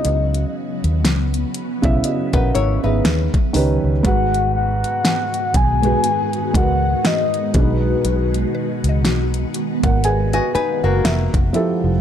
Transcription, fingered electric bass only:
X:1
M:4/4
L:1/16
Q:"Swing 16ths" 1/4=60
K:G#m
V:1 name="Fingered electric bass" clef=bass
C,,2 z D,, C,,2 z B,,, z A,,, G,,, G,,, D,, z C,, C,, | G,,,4 z2 B,,,2 z2 C,,2 z2 B,,,2 | B,,,2 z C,, B,,,2 z G,,,3 z F,,, =F,,, F,,, z F,,, |]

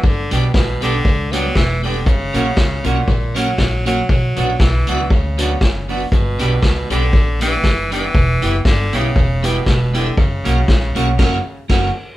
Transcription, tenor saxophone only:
X:1
M:4/4
L:1/8
Q:"Swing" 1/4=118
K:Glyd
V:1 name="Tenor saxophone" clef=bass
D, B,, B,, D,2 F, E, D, | C,3 ^A,,2 F,2 F, | F,2 E, E, C,3 z | B,,3 D,2 E,2 E,- |
E,2 D, C,2 B,,2 D, | C,6 z2 |]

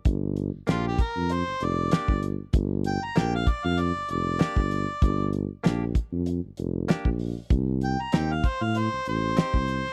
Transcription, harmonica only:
X:1
M:4/4
L:1/16
Q:"Swing 16ths" 1/4=97
K:Gm
V:1 name="Harmonica"
z4 F G B2 c2 d4 z2 | z2 g b g f d f d2 d6- | d2 z12 z2 | z2 g b g f c f c2 c6 |]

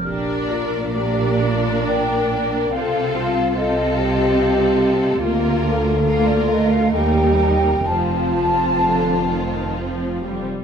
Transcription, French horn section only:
X:1
M:3/4
L:1/8
Q:1/4=66
K:Bb
V:1 name="French horn section"
G F G F B2 | A F A G3 | F A3 G2 | F4- F z |]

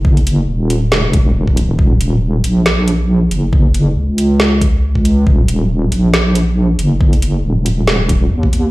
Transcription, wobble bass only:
X:1
M:4/4
L:1/8
Q:"Swing 16ths" 1/4=138
K:Ebphr
V:1 name="Wobble bass" clef=bass
G,,,2 E,,,2 F,,,4 | E,,,3 B,,,4 G,,,- | G,,,2 D,,6 | E,,,3 B,,,4 G,,,- |
G,,,2 E,,,4 E,,2 |]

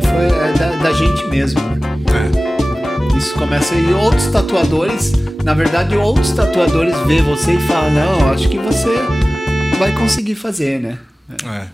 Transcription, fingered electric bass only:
X:1
M:4/4
L:1/16
Q:1/4=118
K:G
V:1 name="Fingered electric bass" clef=bass
D,,2 z2 C,, z2 D,,2 z D,,2 z D,,3 | D,,2 z2 C,, z2 D,,2 z D,,2 z D,,3 | G,,,2 z2 =F,,, z2 G,,,2 z G,,,2 z G,,,3 | D,,2 z2 C,, z2 D,,2 z D,,2 z D,,3 |
D,,2 z2 C,, z2 D,,2 z D,,2 z D,,3 |]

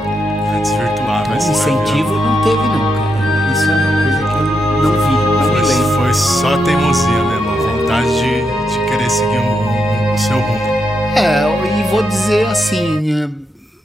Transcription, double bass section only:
X:1
M:4/4
L:1/8
Q:1/4=55
K:Ab
V:1 name="Double bass section" clef=bass
A,,,4 A,,,2 G,,,2 | A,,,2 G,,,2 F,,,2 E,,2 | A,,,8 |]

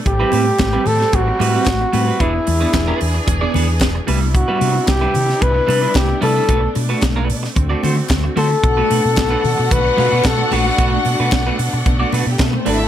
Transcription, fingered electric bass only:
X:1
M:4/4
L:1/16
Q:1/4=112
K:Bphr
V:1 name="Fingered electric bass" clef=bass
A,,,2 A,,2 A,,,2 A,,2 A,,,2 A,,2 A,,,2 A,,2 | E,,,2 E,,2 E,,,2 E,,2 E,,,2 E,,2 E,,,2 C,,2- | C,,2 C,2 C,,2 C,2 C,,2 C,2 C,,2 C,2 | B,,,2 B,,2 B,,,2 B,,2 D,,2 D,2 D,,2 D,2 |
B,,,2 B,, B,, B,,,2 B,, B,, B,,,2 B,, B,, B,,2 _B,,,2 | B,,,2 B,, B,, B,,,2 B,, B,, B,,,2 B,, B,, B,,2 ^G,,,2 |]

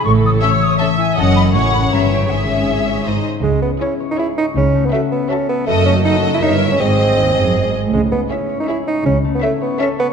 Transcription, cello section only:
X:1
M:3/4
L:1/16
Q:1/4=160
K:C#m
V:1 name="Cello section" clef=bass
A,,4 z8 | F,,4 A,,4 =G,,4 | G,,8 G,,2 z2 | C,4 z8 |
C,4 z8 | F,,8 =G,,4 | G,,4 D,,2 F,,2 G,,3 A,, | C,4 z8 |
C,4 z8 |]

